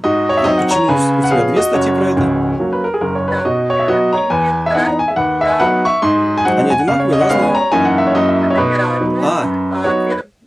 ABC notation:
X:1
M:4/4
L:1/16
Q:"Swing" 1/4=141
K:B
V:1 name="Grand piano"
[Fd]2 c e d f [ca]2 [Bg]3 f [G^e]2 [Fd]2 | [Fc]8- [Fc] B A G A c B c | [Fd]2 c e [Fd]2 [ca]2 [Bg]3 e f a g e | [Bf]2 e g [Bf]2 [ec']2 [d^b]3 g [^Bf]2 g f |
^e c d f e g [ca]2 g f =e c d e d c | [DB]12 [Fc]2 B2 |]
V:2 name="Grand piano" clef=bass
G,,4 [F,^B,D]4 C,4 [^E,=B,C]4 | [F,,,F,,]4 [C,,,C,,]4 [F,A,C]4 [F,,,F,,]4 | B,,4 [F,B,]4 E,,4 [E,B,D]4 | D,,4 [F,B,D]4 G,,4 [F,G,D]4 |
C,4 [G,B,C]4 [F,,E,A,D]4 [F,,F,A,E]4 | B,,4 [F,B,D]4 F,,4 [F,B,D]4 |]